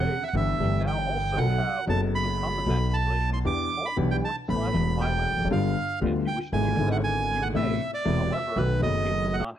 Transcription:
Already playing: bandoneon F#5
0.23 bandoneon E5
0.28 bandoneon F#5
0.33 upright bass G1, upright piano G1 G2 E3 B3 D4 G4, bandoneon E5
0.58 upright bass G1, upright piano G1 G2 E3 B3 D4 G4
0.87 bandoneon G5
1.36 upright bass B1, upright piano B1 B2 F#3 B3 D#4 A4, bandoneon F#5
1.86 upright bass F#1, upright piano F#1 F#2 F#3 B3 D#4 A4, bandoneon A5
2.15 bandoneon B5
2.64 upright bass B1, upright piano B1 B2 F#3 B3 D#4
2.68 upright piano A4
2.94 bandoneon A5
3.33 bandoneon C6
3.45 upright piano E2 E3 B3 D4 G4, upright bass E2, bandoneon D6
3.86 bandoneon B5
3.96 upright piano B1 B2 E3 B3 D4 G4, upright bass B1
4.11 bandoneon G5
4.25 bandoneon A5
4.48 upright piano A1 A2 E3 A3 B3 A4, upright bass A1, bandoneon B5
4.72 upright piano E1 E2 E3 A3 B3, upright bass E1
4.76 upright piano A4
5.01 bandoneon G5
5.32 upright bass E1, upright piano E2
5.38 upright bass F1, upright piano F2
5.44 upright bass F#1, upright piano F#2
5.50 upright bass G1, upright piano G1 G2 D3 G3 B3 F4, bandoneon F5
6.01 upright piano D2 D3 G3 B3 F4, upright bass D2
6.27 bandoneon G5
6.52 upright bass G#1, upright piano G#1 G#2 D3 G#3 B3 E4, bandoneon G#5
6.76 upright piano G#1 G#2 D3 G#3 B3, upright bass G#1
6.80 upright piano E4
6.92 bandoneon F#5
7.04 bandoneon G#5
7.42 bandoneon F#5
7.54 upright piano A1 A2 C3 A3 B3 E4, upright bass A1, bandoneon E5
7.94 bandoneon D5
8.05 upright piano E1 E2 C3 A3 B3 E4, upright bass E1
8.32 bandoneon E5
8.56 upright bass B1, upright piano B1 B2 D#3 A3 B3 F#4, bandoneon B4
8.79 upright piano F#1 F#2 D#3 A3 B3 F#4, upright bass F#1, bandoneon D#5
9.34 bandoneon F#5
9.39 upright piano C#2, upright bass C#2

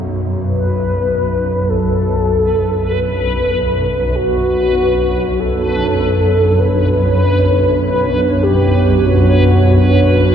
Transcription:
Already playing: synth drone B1 F#2
0.46 soft synth lead B4
1.68 synth drone B1 F#2, analog synth pad B3, soft synth lead A4, synth texture B4
2.27 analog synth pad D4
2.63 analog synth pad C#5
2.92 soft synth lead B4
4.15 soft synth lead F#4
5.39 soft synth lead A4
6.59 soft synth lead B4
7.81 soft synth lead B4
8.43 soft synth lead G4
9.04 soft synth lead F#4
10.26 soft synth lead F#4

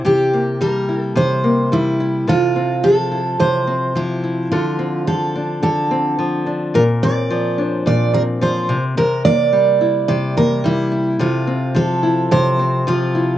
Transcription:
Already playing: nylon-string guitar C4
0.05 nylon-string guitar C3 G4, steel-string acoustic guitar G4
0.33 nylon-string guitar A#3
0.61 nylon-string guitar G3, steel-string acoustic guitar A#4
0.89 nylon-string guitar E4
0.98 steel-string acoustic guitar A4
1.15 nylon-string guitar C3, steel-string acoustic guitar C5
1.44 nylon-string guitar A#3
1.72 nylon-string guitar G3, steel-string acoustic guitar E4
2.00 nylon-string guitar E4
2.27 nylon-string guitar C3 A4, steel-string acoustic guitar F4
2.56 nylon-string guitar C4
2.83 nylon-string guitar F3, steel-string acoustic guitar A4
3.12 nylon-string guitar E4
3.40 nylon-string guitar C3, steel-string acoustic guitar C5
3.67 nylon-string guitar C4
3.95 nylon-string guitar F3, steel-string acoustic guitar E4
4.24 nylon-string guitar E4
4.52 nylon-string guitar D3 A4, steel-string acoustic guitar F4
4.79 nylon-string guitar C4
5.07 nylon-string guitar F3, steel-string acoustic guitar A4
5.36 nylon-string guitar D4
5.63 nylon-string guitar D3, steel-string acoustic guitar A4
5.91 nylon-string guitar C4
6.19 nylon-string guitar F3
6.46 nylon-string guitar D4
6.74 nylon-string guitar A#2 A#4, steel-string acoustic guitar A#4
7.03 nylon-string guitar C4, steel-string acoustic guitar D5
7.30 nylon-string guitar F3
7.58 nylon-string guitar D4
7.65 steel-string acoustic guitar C5
7.86 nylon-string guitar A#2, steel-string acoustic guitar D5
8.13 nylon-string guitar C4, steel-string acoustic guitar A#4
8.41 nylon-string guitar F3, steel-string acoustic guitar C5
8.69 nylon-string guitar C3
8.97 nylon-string guitar C3 A#4, steel-string acoustic guitar A#4
9.25 nylon-string guitar A#3, steel-string acoustic guitar D5
9.53 nylon-string guitar G3
9.81 nylon-string guitar E4
10.08 nylon-string guitar C3, steel-string acoustic guitar D5
10.37 nylon-string guitar A#3, steel-string acoustic guitar A#4
10.64 nylon-string guitar G3, steel-string acoustic guitar E4
10.92 nylon-string guitar E4
11.19 nylon-string guitar C3 A4, steel-string acoustic guitar F4
11.47 nylon-string guitar C4
11.75 nylon-string guitar F3, steel-string acoustic guitar A4
12.03 nylon-string guitar E4
12.31 nylon-string guitar C3, steel-string acoustic guitar C5
12.59 nylon-string guitar C4
12.87 nylon-string guitar F3, steel-string acoustic guitar F4
13.15 nylon-string guitar E4

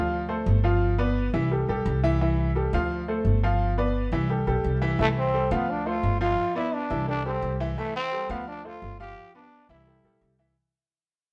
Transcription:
Already playing: upright bass D2, upright piano F3 F4 F5
0.29 upright piano A3 A4 C5
0.46 upright bass G1
0.64 upright piano F3 F4 F5
0.98 upright piano B3 B4 D5
1.34 upright bass C2, upright piano E3 E4 E5
1.51 upright piano G3 G4 A4
1.68 upright bass B1, upright piano G3 G4 A4
1.86 upright bass C2
2.04 upright piano E3 E4 E5
2.21 upright piano E3 E4 E5
2.55 upright piano G3 G4 A4
2.73 upright bass D2, upright piano F3 F4 F5
3.08 upright piano A3 A4 C5
3.25 upright bass G1
3.43 upright piano F3 F4 F5
3.78 upright piano B3 B4 D5
4.12 upright bass C2, upright piano E3 E4 E5
4.30 upright piano G3 G4 A4
4.47 upright bass B1, upright piano G3 G4 A4
4.64 upright bass C2
4.82 upright piano E3 E4 E5
4.99 upright bass C2, upright piano E3 E4 E5, trombone A3
5.19 trombone C4
5.34 upright piano G3 G4 A4
5.51 upright bass D2, upright piano F3 F4 F5, trombone B3
5.70 trombone D4
5.86 upright piano A3 A4 C5, trombone F4
6.03 upright bass G1
6.21 upright piano F3 F4 F5, trombone F4
6.55 upright piano B3 B4 D5, trombone E4
6.74 trombone D4
6.90 upright bass C2, upright piano E3 E4 E5
7.08 upright piano G3 G4 A4, trombone D4
7.25 upright piano G3 G4 A4, trombone C4
7.42 upright bass C2
7.60 upright piano E3 E4 E5
7.78 upright piano E3 E4 E5, trombone A3
7.96 trombone C4
8.12 upright piano G3 G4 A4
8.29 upright bass D2, upright piano F3 F4 F5, trombone B3
8.48 trombone D4
8.65 upright piano A3 A4 C5, trombone F4
8.82 upright bass G1
9.00 upright piano F3 F4 F5, trombone G4
9.35 upright piano B3 B4 D5, trombone D4
9.69 upright bass C2, upright piano E3 E4 E5, trombone E4
9.87 upright piano G3 G4 A4
10.04 upright bass B1, upright piano G3 G4 A4
10.21 upright bass C2
10.39 upright piano E3 E4 E5

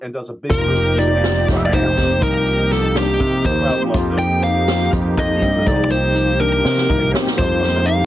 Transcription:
0.48 picked electric bass F1, analog synth pad F3 A#3 D#4 G4, tine electric piano F4, lead electric guitar A#4, kick, closed hi-hat
0.75 closed hi-hat
0.99 tine electric piano D#4, lead electric guitar D5, closed hi-hat
1.23 tine electric piano F4, snare, closed hi-hat
1.48 picked electric bass F1, kick, snare, closed hi-hat
1.66 lead electric guitar D5
1.73 picked electric bass F1, tine electric piano D#4, lead electric guitar C5, kick, closed hi-hat
1.97 picked electric bass F1, tine electric piano C4, kick, snare, closed hi-hat
2.20 picked electric bass C2, analog synth pad F3 A#3 D#4 G4, tine electric piano D#4, lead electric guitar A#4, kick, closed hi-hat
2.46 closed hi-hat
2.71 tine electric piano D#4, lead electric guitar A4, snare, closed hi-hat
2.95 tine electric piano D4, lead electric guitar G4, snare, closed hi-hat
3.20 picked electric bass C3, kick, closed hi-hat
3.44 picked electric bass D#2, tine electric piano D#4, lead electric guitar C5, kick, closed hi-hat
3.69 tine electric piano C4, closed hi-hat
3.92 picked electric bass F2, analog synth pad F3 A#3 D#4 G4, tine electric piano F4, kick, closed hi-hat
4.19 lead electric guitar G5, closed hi-hat
4.43 tine electric piano D#4, lead electric guitar F5, closed hi-hat
4.68 tine electric piano F4, snare, closed hi-hat
4.93 picked electric bass F2, kick, closed hi-hat
5.17 picked electric bass F2, tine electric piano D#4, lead electric guitar D#5, kick, closed hi-hat
5.42 picked electric bass G2, tine electric piano C4, kick, closed hi-hat
5.65 picked electric bass C2, analog synth pad F3 A#3 D#4 G4, tine electric piano D#4, lead electric guitar D5, kick, closed hi-hat
5.84 lead electric guitar D5
5.91 lead electric guitar C5, closed hi-hat
6.15 tine electric piano D#4, closed hi-hat
6.40 tine electric piano D4, lead electric guitar A#4, high tom
6.65 picked electric bass C3, snare
6.78 snare
6.89 picked electric bass C2, tine electric piano D#4, kick, mid tom
7.14 tine electric piano C4, snare
7.27 snare
7.37 picked electric bass F2, analog synth pad F3 A#3 D#4 G4, tine electric piano F4, lead electric guitar C5, kick, closed hi-hat
7.64 snare, closed hi-hat
7.86 tine electric piano D#4, lead electric guitar F5, closed hi-hat

